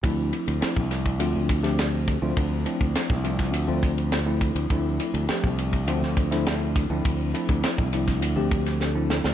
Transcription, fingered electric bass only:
X:1
M:4/4
L:1/16
Q:1/4=103
K:Dm
V:1 name="Fingered electric bass" clef=bass
D,,2 z D,, z C,,3 D,, D,,6 D,, | D,,2 z D,, z C,,3 D,, D,,6 D,, | D,,2 z D,, z C,,3 D,, D,,6 D,, | D,,2 z D,, z C,,3 D,, D,,6 D,, |]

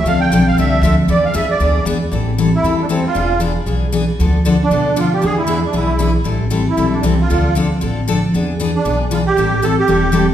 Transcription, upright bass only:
X:1
M:4/4
L:1/8
Q:"Swing" 1/4=232
K:Am
V:1 name="Upright bass" clef=bass
D,,2 B,,,2 C,,2 D,,2 | E,,2 F,,2 D,,2 E,,2 | A,,,4 E,,4 | E,,,4 B,,,4 |
D,,4 B,,4 | E,,4 B,,,4 | A,,,4 B,,,2 C,,2 | D,,4 A,,,4 |
E,,4 B,,,4 | A,,,4 E,,,4 |]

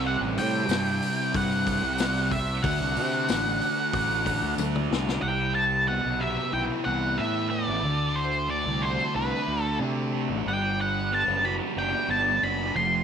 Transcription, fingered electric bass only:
X:1
M:4/4
L:1/16
Q:1/4=92
K:Clyd
V:1 name="Fingered electric bass" clef=bass
C,, A,,, A,,2 G,,2 z2 G,,3 C,,4- C,, | D,, C,, C,2 A,,,2 z2 A,,,3 D,, D,,2 C,,2 | C,,4- C,, B,,,2 z B,,, z C,,2 A,,3 A,,, | D,,4- D,, C,,2 z C,, z D,,2 C,3 A,,, |
G,,,4- G,,, F,,,2 z F,,, z G,,,2 F,,,2 =F,,,2 |]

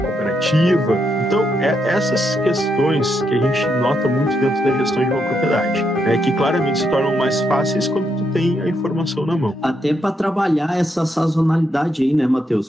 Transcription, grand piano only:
X:1
M:4/4
L:1/8
Q:1/4=142
K:Cm
V:1 name="Grand piano"
c =B c A G2 A G | c =B c A G2 A G | A =B c A G2 A G | c =B c A G2 A G |
G6 z2 | z8 |]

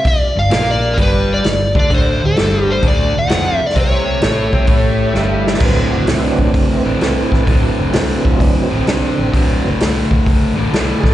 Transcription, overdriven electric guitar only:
X:1
M:4/4
L:1/8
Q:"Swing" 1/4=129
K:Dmix
V:1 name="Overdriven electric guitar" clef=bass
z G,, [_B,,_B,]2 [G,,G,]2 G,, [D,D] | [D,,D,] D,, [G,,G,]2 [D,,D,] D,, [=F,,=F,] z | [C,C]2 [A,,A,] [C,C] [A,,A,]2 [G,,G,]2 | [D,,A,,D,]4- [D,,A,,D,] [D,,A,,D,] [D,,A,,D,]2 |
[D,,A,,D,]4- [D,,A,,D,] [D,,A,,D,] [D,,A,,D,]2 | [D,,A,,D,]4- [D,,A,,D,] [D,,A,,D,] [D,,A,,D,]2 |]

